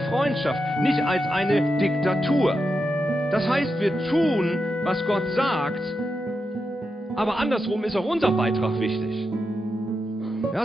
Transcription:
Already playing: nylon-string guitar C#3 C#4, clarinet C#5
0.00 nylon-string guitar E3
0.25 nylon-string guitar C#4
0.51 nylon-string guitar E3, clarinet F#5
0.76 nylon-string guitar D3
1.01 nylon-string guitar C#4
1.24 nylon-string guitar E3
1.49 nylon-string guitar D3, clarinet E5
1.77 nylon-string guitar B3
2.02 nylon-string guitar F#3
2.27 nylon-string guitar B3
2.54 nylon-string guitar F#3, clarinet D5
2.81 nylon-string guitar E3
3.08 nylon-string guitar B3
3.36 nylon-string guitar F#3
3.63 nylon-string guitar E3, clarinet B4
3.93 nylon-string guitar B3
4.22 nylon-string guitar G#3
4.52 nylon-string guitar B3
4.82 nylon-string guitar G#3
5.11 nylon-string guitar F#3
5.41 nylon-string guitar B3
5.69 nylon-string guitar G#3
5.98 nylon-string guitar B3
6.26 nylon-string guitar G#3
6.55 nylon-string guitar B3
6.82 nylon-string guitar G#3
7.10 nylon-string guitar B3
7.38 nylon-string guitar A3
7.67 nylon-string guitar B3
7.95 nylon-string guitar G#3
8.23 nylon-string guitar A2 F#4
8.77 nylon-string guitar A3
9.32 nylon-string guitar G#3 E4
9.88 nylon-string guitar A3
10.44 nylon-string guitar E3 C#5

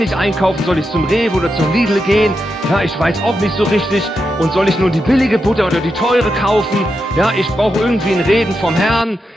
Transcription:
Already playing: string section C5 D#5 G5
0.07 fingered electric bass C2, tonewheel organ C4 D#4 G4, kick, closed hi-hat
0.33 closed hi-hat
0.58 clean electric guitar C3 G3 C4 D#4, snare, closed hi-hat
0.71 fingered electric bass G2, kick, snare
0.83 muted fingered electric bass stroke, closed hi-hat
0.95 fingered electric bass C2, harmonica C6, kick
1.09 harmonica A#5, closed hi-hat
1.29 harmonica G5
1.34 fingered electric bass C2, kick, closed hi-hat
1.47 harmonica F5
1.59 clean electric guitar C3 G3 C4 D#4, snare, closed hi-hat
1.64 harmonica C5
1.82 clean electric guitar D#4, harmonica A#4, open hi-hat
1.87 clean electric guitar G3 C4
1.98 harmonica G4, muted fingered electric bass stroke, closed hi-hat
2.11 fingered electric bass G1, clean electric guitar G3 A#3 D4 A#4, tonewheel organ A#3 D4 G4, string section A#4 D5, kick, closed hi-hat
2.16 harmonica F4
2.25 closed hi-hat
2.33 harmonica G4
2.37 closed hi-hat
2.50 closed hi-hat
2.62 clean electric guitar G3 A#3 D4 A#4, muted fingered electric bass stroke, snare, closed hi-hat
2.76 fingered electric bass G1, kick
2.88 closed hi-hat
3.01 fingered electric bass G1, kick, closed hi-hat
3.14 fingered electric bass G2, harmonica A#5, closed hi-hat
3.28 harmonica G5
3.39 fingered electric bass G1, harmonica D5, closed hi-hat
3.55 harmonica A#5
3.65 clean electric guitar G3 A#3 D4 A#4, harmonica G5, snare, closed hi-hat
3.78 harmonica D5, closed hi-hat
3.91 clean electric guitar A#3 D4 A#4, harmonica A#5, open hi-hat
4.04 harmonica F#5, closed hi-hat
4.16 fingered electric bass D2, clean electric guitar D3 C4 F#4 A4, tonewheel organ A3 C4 F#4, string section C5 F#5, harmonica D5, kick, closed hi-hat
4.42 harmonica A4, closed hi-hat
4.68 clean electric guitar D3 C4 F#4 A4, snare, closed hi-hat
4.81 fingered electric bass A1, kick
4.94 muted fingered electric bass stroke, closed hi-hat
5.06 fingered electric bass D2, kick, snare
5.19 closed hi-hat
5.33 muted fingered electric bass stroke
5.45 fingered electric bass D2, kick, closed hi-hat
5.70 clean electric guitar D3 C4 F#4 A4, snare, closed hi-hat
5.95 clean electric guitar C4 F#4 A4, harmonica C6, open hi-hat
6.09 harmonica F5, muted fingered electric bass stroke, closed hi-hat
6.20 fingered electric bass C2, clean electric guitar C3 C4 D#4 G4, tonewheel organ C4 D#4 G4, harmonica C5, string section D#5 G5, kick, closed hi-hat
6.35 harmonica C6, closed hi-hat
6.47 harmonica F5, closed hi-hat
6.60 harmonica C5, closed hi-hat
6.72 clean electric guitar C3 C4 D#4 G4, harmonica C6, muted fingered electric bass stroke, snare, closed hi-hat
6.85 fingered electric bass C2, harmonica F5, kick
6.98 harmonica C5, closed hi-hat
7.11 fingered electric bass C2, kick, snare, closed hi-hat
7.23 fingered electric bass C3, harmonica C5, closed hi-hat
7.48 fingered electric bass C2, kick, closed hi-hat
7.74 clean electric guitar C3 C4 D#4 G4, snare, closed hi-hat
7.87 closed hi-hat
8.00 clean electric guitar C4 D#4 G4, harmonica G5, open hi-hat
8.13 harmonica F5, closed hi-hat
8.25 fingered electric bass G1, clean electric guitar G3 A#3 D4 G4, tonewheel organ A#3 D4 G4, string section A#4 D5, harmonica A#5, kick, closed hi-hat
8.41 harmonica G5
8.51 harmonica G5, closed hi-hat
8.66 harmonica F5
8.76 clean electric guitar G3 A#3 D4 G4, harmonica A#5, snare, closed hi-hat
8.90 fingered electric bass D2, harmonica G5, kick

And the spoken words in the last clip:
ich einkaufen, soll ich zum Rewe oder zum Lidl gehen? Ja, ich weiß auch nicht so richtig. Und soll ich nur die billige Butter oder die teure kaufen? Ja, ich brauche irgendwie ein Reden vom Herrn.